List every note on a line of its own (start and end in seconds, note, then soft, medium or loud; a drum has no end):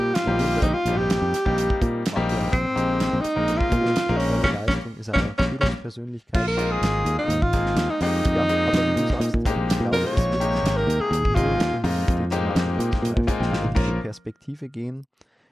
0.00 0.12 A#2 medium
0.00 0.11 G3 medium
0.00 0.11 A#3 medium
0.00 0.11 C4 medium
0.00 0.11 D#4 medium
0.00 0.11 G4 medium
0.00 0.16 G4 medium
0.14 0.62 F4 medium
0.14 snare loud
0.14 closed hi-hat medium
0.27 0.58 A#1 medium
0.27 0.74 G3 medium
0.27 0.74 A#3 medium
0.27 0.74 C4 medium
0.27 0.74 D#4 medium
0.27 0.74 G4 medium
0.39 open hi-hat medium
0.62 0.73 A#1 medium
0.62 0.75 D#4 medium
0.62 kick loud
0.62 closed hi-hat medium
0.73 0.99 F4 medium
0.85 1.17 A#1 medium
0.85 1.34 G3 medium
0.85 1.34 A#3 medium
0.85 1.34 C4 medium
0.85 1.34 D#4 medium
0.85 1.34 G4 medium
0.85 closed hi-hat medium
0.97 1.93 G4 medium
1.10 snare loud
1.10 closed hi-hat medium
1.22 1.32 F2 medium
1.33 muted fretless electric bass stroke soft
1.33 snare soft
1.33 closed hi-hat medium
1.45 1.67 A#1 medium
1.45 2.02 G3 medium
1.45 2.02 A#3 medium
1.45 2.02 C4 medium
1.45 2.02 D#4 medium
1.45 2.02 G4 medium
1.45 kick medium
1.58 closed hi-hat medium
1.70 kick medium
1.82 2.02 A#2 medium
1.82 kick medium
1.82 closed hi-hat medium
2.06 snare loud
2.06 closed hi-hat medium
2.16 2.48 A#1 medium
2.16 2.52 G3 medium
2.16 2.52 A#3 medium
2.16 2.52 C4 medium
2.16 2.52 D#4 medium
2.16 2.52 G4 loud
2.29 open hi-hat medium
2.53 2.64 A#1 medium
2.53 3.23 C4 medium
2.53 kick loud
2.53 closed hi-hat medium
2.75 3.08 A#1 medium
2.75 3.23 G#3 medium
2.75 3.23 A#3 medium
2.75 3.23 C4 medium
2.75 3.23 D#4 medium
2.75 3.23 G4 medium
2.75 closed hi-hat soft
3.00 snare loud
3.00 closed hi-hat medium
3.13 3.23 A#1 medium
3.21 3.59 D#4 medium
3.21 closed hi-hat medium
3.36 3.58 A#1 medium
3.36 3.92 G#3 medium
3.36 3.92 A#3 medium
3.36 3.92 C4 medium
3.36 3.92 D#4 medium
3.36 3.92 A#4 medium
3.48 closed hi-hat medium
3.57 4.19 F4 loud
3.57 kick medium
3.72 3.93 A#2 medium
3.72 kick medium
3.72 closed hi-hat medium
3.86 snare soft
3.96 snare loud
3.96 closed hi-hat medium
4.09 4.40 A#1 loud
4.09 4.44 G#3 medium
4.09 4.42 A#3 medium
4.09 4.44 C4 medium
4.09 4.44 D#4 medium
4.09 4.44 A#4 medium
4.17 4.42 C#4 medium
4.17 open hi-hat medium
4.43 4.53 A#1 medium
4.43 4.52 G3 medium
4.43 4.52 A#3 medium
4.43 4.52 C#4 medium
4.43 4.50 C#4 medium
4.43 kick medium
4.43 snare medium
4.68 4.77 A#1 medium
4.68 4.77 G3 medium
4.68 4.77 A#3 medium
4.68 4.74 C#4 medium
4.68 4.77 C#4 medium
4.68 kick medium
4.68 snare medium
5.13 5.25 A#1 medium
5.13 5.23 G3 medium
5.13 5.23 A#3 medium
5.13 5.20 C#4 medium
5.13 5.23 C#4 medium
5.13 kick medium
5.13 snare medium
5.38 5.49 A#1 medium
5.38 5.47 G3 medium
5.38 5.47 A#3 medium
5.38 5.44 C#4 medium
5.38 5.47 C#4 medium
5.38 kick medium
5.38 snare medium
5.60 5.72 A#1 medium
5.60 5.70 G3 medium
5.60 5.70 A#3 medium
5.60 5.67 C#4 medium
5.60 5.70 C#4 medium
5.60 kick medium
5.65 snare medium
6.34 6.76 A#1 medium
6.34 6.46 F4 medium
6.34 kick loud
6.34 crash loud
6.48 6.73 A#4 medium
6.57 7.33 G#3 medium
6.57 7.33 A#3 medium
6.57 7.33 C4 medium
6.57 7.33 D#4 medium
6.57 7.33 F4 medium
6.57 closed hi-hat soft
6.71 7.17 G#4 medium
6.81 7.03 G#1 medium
6.81 snare medium
6.81 closed hi-hat medium
7.05 7.16 D#2 medium
7.05 closed hi-hat medium
7.17 7.43 D#4 medium
7.17 muted fretless electric bass stroke soft
7.28 7.40 D#2 medium
7.28 closed hi-hat medium
7.42 7.73 G#1 medium
7.42 7.91 F4 medium
7.42 kick medium
7.53 7.92 G#3 medium
7.53 7.92 A#3 medium
7.53 7.91 C4 medium
7.53 7.92 D#4 medium
7.53 7.92 G#4 medium
7.53 kick medium
7.53 snare soft
7.53 closed hi-hat medium
7.66 snare soft
7.75 7.87 D#2 medium
7.75 snare loud
7.75 closed hi-hat medium
7.90 8.01 D#4 medium
8.01 8.22 F2 medium
8.01 8.40 G#3 medium
8.01 8.40 A#3 medium
8.01 8.40 C4 medium
8.01 8.40 D#4 medium
8.01 9.41 D#4 loud
8.01 8.40 G4 medium
8.01 open hi-hat medium
8.25 8.67 F2 medium
8.25 kick loud
8.25 closed hi-hat medium
8.49 9.24 G#3 medium
8.49 9.24 A#3 medium
8.49 9.24 C4 medium
8.49 9.24 D#4 medium
8.49 9.24 G#4 medium
8.49 closed hi-hat medium
8.73 8.94 F2 medium
8.73 snare loud
8.73 closed hi-hat medium
8.96 9.08 A#2 medium
8.96 closed hi-hat medium
9.10 kick medium
9.10 snare soft
9.20 9.31 A#2 medium
9.20 closed hi-hat medium
9.34 9.44 A#2 medium
9.34 kick medium
9.45 9.83 G#3 medium
9.45 9.83 A#3 medium
9.45 9.83 C4 medium
9.45 9.84 D#4 medium
9.45 9.83 G4 loud
9.45 kick medium
9.45 closed hi-hat medium
9.56 9.77 A#1 medium
9.70 snare loud
9.70 closed hi-hat medium
9.80 9.91 A#2 medium
9.92 10.03 F2 medium
9.92 10.31 G#3 medium
9.92 10.31 A#3 medium
9.92 10.31 C4 medium
9.92 10.31 D#4 medium
9.92 10.31 F4 medium
9.92 10.04 A#4 medium
9.92 open hi-hat medium
10.07 10.78 C#5 medium
10.17 10.59 A#1 medium
10.17 kick loud
10.17 closed hi-hat medium
10.31 snare soft
10.40 11.16 C3 medium
10.40 11.15 G#3 medium
10.40 11.15 A#3 medium
10.40 11.16 D#4 medium
10.40 11.15 G4 medium
10.40 closed hi-hat medium
10.55 snare soft
10.63 10.84 G#1 medium
10.63 snare loud
10.63 closed hi-hat medium
10.77 11.02 A#4 medium
10.87 10.98 D#2 medium
10.87 closed hi-hat medium
11.00 11.36 G#4 medium
11.00 muted fretless electric bass stroke soft
11.11 11.22 D#2 medium
11.11 closed hi-hat medium
11.25 11.55 G#1 medium
11.25 kick medium
11.35 11.74 G#3 medium
11.35 11.74 A#3 medium
11.35 11.74 C4 medium
11.35 11.74 D#4 medium
11.35 11.82 F4 loud
11.35 11.74 G#4 medium
11.35 kick medium
11.35 closed hi-hat medium
11.60 11.71 D#2 medium
11.60 snare loud
11.60 closed hi-hat medium
11.84 12.05 F2 loud
11.84 12.22 G#3 medium
11.84 12.22 A#3 medium
11.84 12.22 C4 medium
11.84 12.22 D#4 medium
11.84 12.22 F4 medium
11.84 open hi-hat medium
12.08 12.49 F2 medium
12.08 kick loud
12.08 closed hi-hat medium
12.31 13.07 G#3 medium
12.31 13.07 A#3 medium
12.31 13.07 C4 medium
12.31 13.06 D#4 medium
12.31 13.07 G4 loud
12.31 closed hi-hat medium
12.55 12.76 F2 medium
12.55 snare loud
12.55 closed hi-hat medium
12.79 12.90 A#2 loud
12.79 closed hi-hat medium
12.93 kick medium
12.93 snare soft
13.02 13.14 A#2 medium
13.02 closed hi-hat medium
13.17 13.26 A#2 medium
13.17 kick medium
13.27 13.65 G#3 medium
13.27 13.65 A#3 medium
13.27 13.65 C4 medium
13.27 13.65 D#4 medium
13.27 13.65 F4 medium
13.27 13.39 G#5 medium
13.27 kick medium
13.27 closed hi-hat medium
13.40 13.50 A#1 medium
13.40 13.51 G5 medium
13.40 snare soft
13.51 13.73 G#1 medium
13.51 13.73 F5 medium
13.51 snare medium
13.64 high tom medium
13.75 13.98 A#1 medium
13.75 13.98 F3 medium
13.75 13.97 A#3 medium
13.75 13.97 C#4 medium
13.75 13.97 F4 medium
13.75 13.97 A#4 medium
13.75 kick loud
13.75 crash medium